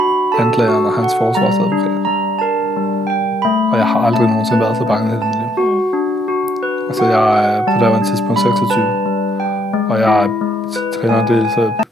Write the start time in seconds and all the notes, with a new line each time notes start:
Already playing: D4 B5
0.00 F#4
0.32 A4 A5
0.68 F#4
1.03 F#5
1.35 G3 A#5
1.72 D4
2.05 G3 A#5
2.39 A#4 A5
2.76 G3
3.07 G5
3.42 A3 B5
3.80 C#4
4.13 A3 A5
4.50 B4 A5
4.87 A3
5.22 A5
5.57 F#4
5.93 D4
6.28 F#4
6.63 B4
6.97 F#4 F#5
7.33 F#5
7.67 G3 A5
8.02 D4
8.36 G3 B5
8.70 B4 A5
9.06 G3
9.40 G5
9.73 G#3
10.07 E4
10.41 G#3
10.76 B4
11.09 G#3 G#5
11.45 G#5
11.79 A3 A5